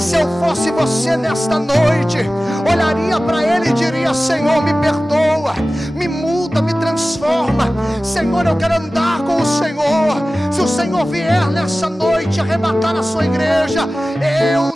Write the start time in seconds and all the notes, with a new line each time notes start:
Already playing: F2 F3 A3 D#4 G4
0.07 F3
0.55 A3 D#4 G4
0.79 C3
1.02 B3
1.26 A3 D#4 G4
1.74 A#2 F3 G3 C4 D4
2.23 G3
2.47 G3 C4 D4
2.69 F2 F3 A3
3.18 G3 A#3 C4 D4
3.43 A3
3.66 C3 E3 A#3 D4
3.90 C4
4.37 E3 A#3 D4
4.61 G2
5.08 E3 A#3 D4
5.57 D2 D3 F#3 C#4 E4
6.03 F#3 C#4 E4
6.52 A2 E4
6.75 F#3 C#4 E4
7.27 B3
7.47 C2 C3 F#3 A#3 E4
7.51 A#3
7.74 A3
7.99 G3
8.20 F#3 A#3 E4
8.43 G2 E3
8.91 F#3 A#3 E4
9.17 C#4
9.39 B2 E3 A3 D4
9.65 F#3
9.86 E3 A3 D4
10.13 C#4
10.34 F#2 D4
10.58 E3 A3 B3 D4
10.84 F#3
11.00 D3
11.16 E3
11.29 G#2 F#3 B3 D4
12.01 B3 F4 A4
12.24 G2 G3
12.51 A3
12.72 B3 F4 A4
13.19 F#2 F#3 C#4 E4 A4
13.24 B3
13.46 C#4
13.68 A3 C#4 E4 A4
13.94 C#4
14.16 C#3
14.39 C#4 E4 A4